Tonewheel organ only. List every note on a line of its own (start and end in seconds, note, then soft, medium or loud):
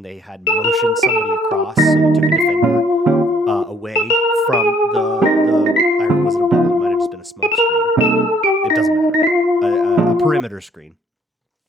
0.47 0.63 A4 medium
0.64 0.99 A#4 medium
1.03 1.07 G4 medium
1.09 1.52 A4 medium
1.51 1.64 G4 medium
1.79 2.18 D#4 medium
2.23 2.27 D#4 medium
2.32 2.36 E4 medium
2.38 3.63 F4 medium
3.96 4.02 A4 medium
4.10 4.50 A#4 loud
4.53 4.97 G#4 medium
4.96 5.25 G4 medium
5.26 5.65 D#4 medium
5.66 5.71 D#4 medium
5.76 5.81 E4 medium
5.76 7.06 F4 medium
7.43 7.46 G#4 medium
7.52 7.55 A4 medium
7.58 7.96 A#4 medium
8.01 8.43 A4 medium
8.44 8.68 G4 medium
8.70 9.09 D#4 medium
9.14 9.22 D#4 medium
9.23 9.27 E4 medium
9.23 10.40 F4 medium